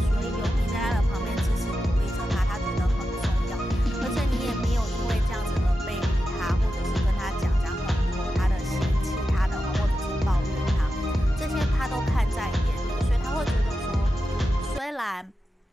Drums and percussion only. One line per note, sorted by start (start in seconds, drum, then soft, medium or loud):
0.10 open hi-hat medium
0.22 open hi-hat loud
0.22 shaker medium
0.33 closed hi-hat soft
0.33 shaker soft
0.45 kick loud
0.45 clap loud
0.45 closed hi-hat medium
0.45 ride medium
0.45 shaker soft
0.56 closed hi-hat soft
0.56 shaker soft
0.68 open hi-hat loud
0.68 shaker medium
0.80 closed hi-hat soft
0.80 shaker soft
0.91 kick loud
0.91 closed hi-hat loud
0.91 ride medium
0.91 shaker soft
1.03 closed hi-hat soft
1.03 shaker soft
1.15 open hi-hat loud
1.15 shaker medium
1.26 closed hi-hat soft
1.26 shaker soft
1.38 kick loud
1.38 clap loud
1.38 closed hi-hat loud
1.38 ride medium
1.38 shaker soft
1.50 open hi-hat medium
1.50 shaker soft
1.61 open hi-hat loud
1.61 shaker medium
1.73 closed hi-hat soft
1.73 shaker soft
1.84 kick loud
1.84 closed hi-hat loud
1.84 ride medium
1.84 shaker soft
1.96 closed hi-hat soft
2.08 open hi-hat loud
2.08 shaker medium
2.19 closed hi-hat soft
2.19 shaker soft
2.31 kick loud
2.31 clap loud
2.31 closed hi-hat loud
2.31 ride medium
2.31 shaker soft
2.43 closed hi-hat soft
2.43 shaker soft
2.54 open hi-hat loud
2.54 shaker medium
2.66 closed hi-hat soft
2.66 shaker soft
2.77 kick loud
2.77 closed hi-hat loud
2.77 ride medium
2.77 shaker soft
2.89 clap soft
2.89 closed hi-hat soft
2.89 shaker soft
3.01 open hi-hat loud
3.01 shaker medium
3.12 closed hi-hat soft
3.12 shaker soft
3.24 kick loud
3.24 clap loud
3.24 closed hi-hat loud
3.24 ride medium
3.24 shaker soft
3.36 open hi-hat medium
3.36 shaker soft
3.47 open hi-hat loud
3.47 shaker medium
3.59 closed hi-hat soft
3.59 shaker soft
3.70 kick loud
3.70 snare medium
3.70 closed hi-hat loud
3.70 ride medium
3.70 shaker soft
3.82 snare medium
3.82 open hi-hat medium
3.82 shaker soft
3.94 open hi-hat loud
3.94 shaker medium
4.01 snare medium
4.01 closed hi-hat soft
4.06 shaker soft
4.17 kick loud
4.17 snare medium
4.17 clap loud
4.17 closed hi-hat loud
4.17 ride medium
4.17 shaker soft
4.29 snare loud
4.29 closed hi-hat soft
4.29 shaker soft
4.40 open hi-hat loud
4.40 shaker medium
4.48 snare loud
4.48 closed hi-hat soft
4.52 shaker soft
4.63 kick loud
4.63 closed hi-hat loud
4.63 crash loud
4.63 ride medium
4.63 shaker soft
4.75 closed hi-hat soft
4.75 shaker soft
4.87 open hi-hat loud
4.87 shaker medium
4.98 closed hi-hat soft
4.98 shaker soft
5.10 kick loud
5.10 clap loud
5.10 closed hi-hat loud
5.10 ride medium
5.10 shaker soft
5.22 open hi-hat medium
5.22 shaker soft
5.33 open hi-hat loud
5.33 shaker medium
5.45 closed hi-hat soft
5.45 shaker soft
5.56 kick loud
5.56 closed hi-hat medium
5.56 ride medium
5.56 shaker soft
5.68 closed hi-hat soft
5.80 open hi-hat loud
5.80 shaker medium
5.91 closed hi-hat soft
5.91 shaker soft
6.03 kick loud
6.03 clap loud
6.03 closed hi-hat loud
6.03 ride medium
6.03 shaker soft
6.15 closed hi-hat soft
6.15 shaker soft
6.26 open hi-hat loud
6.26 shaker medium
6.38 closed hi-hat soft
6.38 shaker soft
6.49 kick loud
6.49 closed hi-hat loud
6.49 ride medium
6.49 shaker soft
6.61 clap soft
6.61 closed hi-hat soft
6.61 shaker soft
6.73 open hi-hat loud
6.73 shaker medium
6.84 closed hi-hat soft
6.84 shaker soft
6.96 kick loud
6.96 clap loud
6.96 closed hi-hat medium
6.96 ride medium
6.96 shaker soft
7.08 closed hi-hat soft
7.08 shaker soft
7.19 open hi-hat loud
7.19 shaker medium
7.31 closed hi-hat soft
7.31 shaker soft
7.43 kick loud
7.43 closed hi-hat medium
7.43 ride medium
7.43 shaker soft
7.54 open hi-hat medium
7.66 open hi-hat loud
7.66 shaker medium
7.77 closed hi-hat soft
7.77 shaker soft
7.89 kick loud
7.89 clap loud
7.89 closed hi-hat loud
7.89 ride medium
7.89 shaker soft
8.01 closed hi-hat soft
8.01 shaker soft
8.12 open hi-hat loud
8.12 shaker medium
8.24 closed hi-hat soft
8.24 shaker soft
8.36 kick loud
8.36 closed hi-hat medium
8.36 ride medium
8.36 shaker soft
8.47 closed hi-hat soft
8.47 shaker soft
8.59 open hi-hat loud
8.59 shaker medium
8.70 closed hi-hat soft
8.70 shaker soft
8.82 kick loud
8.82 clap loud
8.82 closed hi-hat medium
8.82 ride medium
8.82 shaker soft
8.94 open hi-hat medium
8.94 shaker soft
9.05 open hi-hat loud
9.05 shaker medium
9.17 closed hi-hat soft
9.17 shaker soft
9.29 kick loud
9.29 closed hi-hat medium
9.29 ride medium
9.29 shaker soft
9.40 closed hi-hat soft
9.52 open hi-hat loud
9.52 shaker medium
9.63 closed hi-hat soft
9.63 shaker soft
9.75 kick loud
9.75 clap loud
9.75 closed hi-hat medium
9.75 ride medium
9.75 shaker soft
9.87 closed hi-hat soft
9.87 shaker soft
9.98 open hi-hat loud
9.98 shaker medium
10.10 closed hi-hat soft
10.10 shaker soft
10.22 kick loud
10.22 closed hi-hat medium
10.22 ride medium
10.22 shaker soft
10.33 clap soft
10.33 closed hi-hat soft
10.33 shaker soft
10.45 open hi-hat loud
10.45 shaker medium
10.56 closed hi-hat soft
10.56 shaker soft
10.68 kick loud
10.68 clap loud
10.68 closed hi-hat medium
10.68 ride medium
10.68 shaker soft
10.80 closed hi-hat soft
10.80 shaker soft
10.91 open hi-hat loud
10.91 shaker medium
11.03 closed hi-hat soft
11.03 shaker soft
11.15 kick loud
11.15 closed hi-hat medium
11.15 ride medium
11.15 shaker soft
11.26 open hi-hat medium
11.38 open hi-hat loud
11.38 shaker medium
11.50 closed hi-hat soft
11.50 shaker soft
11.61 kick loud
11.61 clap loud
11.61 closed hi-hat medium
11.61 ride medium
11.61 shaker soft
11.73 closed hi-hat soft
11.73 shaker soft
11.84 open hi-hat loud
11.84 shaker medium
11.96 closed hi-hat soft
11.96 shaker soft
12.08 kick loud
12.08 closed hi-hat medium
12.08 ride medium
12.08 shaker soft
12.19 closed hi-hat soft
12.19 shaker soft
12.31 open hi-hat loud
12.31 shaker medium
12.43 closed hi-hat soft
12.43 shaker soft
12.54 kick loud
12.54 clap loud
12.54 closed hi-hat medium
12.54 ride medium
12.54 shaker soft
12.66 open hi-hat medium
12.66 shaker soft
12.77 open hi-hat loud
12.77 shaker medium
12.89 closed hi-hat soft
12.89 shaker soft
13.01 kick loud
13.01 closed hi-hat medium
13.01 ride medium
13.01 shaker soft
13.12 closed hi-hat soft
13.24 open hi-hat loud
13.24 shaker medium
13.36 closed hi-hat soft
13.36 shaker soft
13.47 kick loud
13.47 clap loud
13.47 closed hi-hat medium
13.47 ride medium
13.47 shaker soft
13.59 closed hi-hat soft
13.59 shaker soft
13.70 open hi-hat loud
13.70 shaker medium
13.82 closed hi-hat soft
13.82 shaker soft
13.94 kick loud
13.94 closed hi-hat medium
13.94 ride medium
13.94 shaker soft
14.05 clap soft
14.05 closed hi-hat soft
14.05 shaker soft
14.17 open hi-hat loud
14.17 shaker medium
14.29 closed hi-hat soft
14.29 shaker soft
14.40 kick loud
14.40 clap loud
14.40 closed hi-hat medium
14.40 ride medium
14.40 shaker soft
14.52 closed hi-hat soft
14.52 shaker soft
14.63 open hi-hat loud
14.63 shaker medium
14.75 closed hi-hat soft